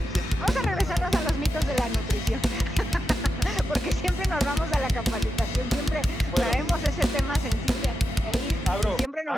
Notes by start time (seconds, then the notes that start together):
0.15 kick, china
0.32 kick
0.48 kick, snare
0.64 floor tom
0.80 kick, crash
0.97 kick
1.13 kick, snare, crash
1.29 kick
1.45 kick, crash
1.62 kick
1.77 kick, snare, crash
1.94 kick
2.10 kick, crash
2.27 kick
2.44 kick, snare, crash
2.60 kick
2.76 kick, crash
2.93 kick
3.09 kick, snare, crash
3.26 kick
3.42 kick, crash
3.59 kick
3.75 kick, snare, crash
3.92 kick
4.08 kick, crash
4.24 kick
4.41 kick, snare, crash
4.57 kick
4.74 kick, crash
4.90 kick
5.06 kick, snare, crash
5.22 kick
5.38 kick, crash
5.55 kick
5.71 kick, snare, crash
5.88 kick
6.04 kick, crash
6.20 kick
6.37 kick, snare, crash
6.53 kick
6.69 kick, crash
6.86 kick
7.02 kick, snare, crash
7.19 kick
7.35 kick, crash
7.52 kick
7.68 kick, snare, crash
7.84 kick
8.01 kick, crash
8.17 kick
8.34 kick, snare, crash
8.50 kick
8.66 kick, crash
8.83 kick
8.99 kick, snare, crash